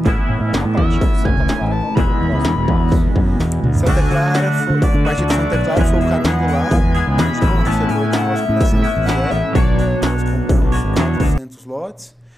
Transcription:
<<
  \new Staff \with { instrumentName = "Analog synth lead" } { \time 4/4 \key a \major \tempo 4 = 127 r4. e''4 gis''4 a''8 | b''2. r4 | gis''4 fis''4 d''4 d''4 | e''4 fis''8 gis''4. b''4 |
a''8 gis''8 fis''8 e''8 e''4 fis''8 e''8 | d''4 r2. | }
  \new Staff \with { instrumentName = "Clean electric guitar" } { \time 4/4 \key a \major <a, e b cis' e'>1 | <e, b, e gis b e'>1 | <d a d' fis'>8 <a d' fis'>8 <d a d' fis'>4. <a d' fis'>8 <d a d' fis'>8 <a d' fis'>8 | <e, b, e gis b gis'>8 <e gis b gis'>8 <e gis b gis'>4. <e gis b gis'>8 <e, b, e gis b gis'>8 <a b cis' e'>8 |
<a, a b cis' e'>8 <b cis' e'>8 <a b cis' e'>4. <b cis' e'>8 <a, a b cis' e'>8 <b cis' e'>8 | <b, fis b d' fis' cis''>8 <b d' fis' cis''>8 <b d' fis' cis''>4. <b d' fis' cis''>8 <b, fis b d' fis' cis''>8 <b d' fis' cis''>8 | }
  \new Staff \with { instrumentName = "Fingered electric bass" } { \clef bass \time 4/4 \key a \major a,,16 r16 a,16 a,16 fis,,16 a,16 e,8 r8 fis,,16 cis,16 r16 a,,8 r16 | e,,16 r16 e,16 cis,16 e,16 e,,16 e,4 fis,8 e,8 d,8 | d,8 d4~ d16 d16 r16 d16 r16 d,8. b,,16 r16 | e,4 e,4 e,16 e,8 cis,16 e,16 r16 a,,8 |
a,,8 a,4~ a,16 a,16 r16 a,16 r16 a,,8. a,,16 r16 | b,,4 b,,4 b,,16 b,,8 gis,,16 e,8 d,8 | }
  \new DrumStaff \with { instrumentName = "Drums" } \drummode { \time 4/4 <hho bd>4 <hho sn>8 bd8 <hho bd>8 bd8 <hho sn>4 | <hho bd>4 <hho sn>8 bd8 <hho bd>8 bd8 <hho sn>8 toml16 tomfh16 | <cymc hho bd>8 hho8 <hho sn>8 hho8 <hho bd>8 hho8 <hho sn>8 hho8 | <hho bd>8 hho8 <hho sn>8 hho8 <hho bd>8 hho8 <hho sn>8 <hho bd>8 |
hho8 hho8 <hho sn>8 hho8 <hho bd>8 hho8 <hho sn>8 hho8 | <hho bd>8 hho8 <hho sn>8 hho8 <hho bd>8 hho8 <hho sn>8 <hho bd>8 | }
>>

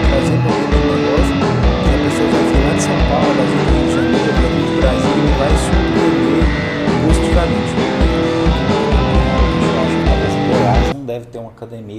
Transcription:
<<
  \new Staff \with { instrumentName = "Lead electric guitar" } { \time 4/4 \key e \minor \tempo 4 = 132 r4. d''8 e''4. d''8 | e'2. r4 | r8 g''4 e''8 b'8 d''8 b'8 a'8 | e'8 g'8 e'8 d'2 r8 |
r4. e''8 d''8 b'4. | c''4. a'8 g'2 | }
  \new Staff \with { instrumentName = "Overdriven electric guitar" } { \clef bass \time 4/4 \key e \minor <e, b, e>8 <e, b,>8 r8 <d a d'>4 <fis, cis fis>8 <e, b,>8 <b, fis b>8 | <g, d g>8 <e, b, e>4 <g, d g>4 <b, fis b>8 <g, d g>4 | <e, b, e>4 <c g c'>8 <e, b, e>4 <c g c'>8 <d a d'>8 <c g c'>8~ | <c g c'>8 <e, b, e>4. <g, d g>4 <e, b,>8 <e, b, e>8 |
<e, b, e>4 <c g c'>8 <e, b, e>4 <c g c'>8 <d a d'>8 <c g c'>8~ | <c g c'>8 <e, b, e>4. <g, d g>4 <e, b,>8 <e, b, e>8 | }
  \new DrumStaff \with { instrumentName = "Drums" } \drummode { \time 4/4 <cymc bd>8 cymc8 <cymc sn>8 <cymc bd>8 cymc8 <cymc bd>8 <cymc sn>8 <cymc bd>8 | <cymc bd>8 cymc8 <cymc sn>8 <cymc bd>8 cymc8 <cymc bd>8 <cymc sn>8 sn16 sn16 | <hho bd>4 <hho sn>8 bd8 hho8 bd8 <hho sn>8 <cymc bd>8 | bd8 bd8 <hho sn>4 <hho bd>4 <hho sn>8 bd8 |
<hho bd>4 <hho sn>8 bd8 hho8 bd8 <hho sn>8 bd8 | <hho bd>8 bd8 <hho sn>4 <hho bd>4 <hho sn>8 bd8 | }
>>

